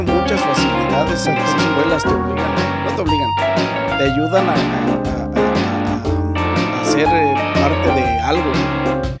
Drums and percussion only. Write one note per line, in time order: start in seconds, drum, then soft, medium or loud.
0.07 kick medium
0.07 closed hi-hat medium
0.40 closed hi-hat medium
0.57 snare loud
0.57 closed hi-hat medium
0.90 closed hi-hat medium
1.06 kick loud
1.06 snare soft
1.06 closed hi-hat medium
1.39 closed hi-hat medium
1.58 snare loud
1.58 closed hi-hat medium
1.88 kick medium
1.88 closed hi-hat medium
2.06 kick medium
2.06 snare soft
2.06 closed hi-hat medium
2.39 snare soft
2.39 closed hi-hat medium
2.56 snare loud
2.56 closed hi-hat medium
2.89 closed hi-hat medium
3.06 kick loud
3.06 closed hi-hat medium
3.38 closed hi-hat medium
3.56 snare loud
3.56 closed hi-hat medium
3.88 kick medium
3.88 closed hi-hat medium
4.05 kick medium
4.05 closed hi-hat medium
4.37 snare soft
4.37 closed hi-hat medium
4.55 snare loud
4.55 closed hi-hat medium
4.87 closed hi-hat medium
5.04 kick loud
5.04 snare soft
5.04 closed hi-hat medium
5.37 closed hi-hat medium
5.55 snare loud
5.55 closed hi-hat medium
5.86 kick medium
5.86 closed hi-hat medium
6.05 kick loud
6.05 snare soft
6.05 closed hi-hat medium
6.38 closed hi-hat medium
6.56 snare loud
6.56 closed hi-hat medium
6.88 closed hi-hat medium
7.05 kick loud
7.05 closed hi-hat medium
7.37 closed hi-hat medium
7.54 snare loud
7.54 closed hi-hat medium
7.87 kick medium
7.87 closed hi-hat medium
8.04 kick medium
8.04 closed hi-hat medium
8.36 closed hi-hat medium
8.54 snare loud
8.54 closed hi-hat medium
8.86 closed hi-hat medium
9.03 kick loud
9.03 snare soft
9.03 closed hi-hat medium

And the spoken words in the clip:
muchas facilidades en las escuelas, te obligan, no te obligan, te ayudan a, a- a- a- a- a- a ser eh, parte de algo, güey.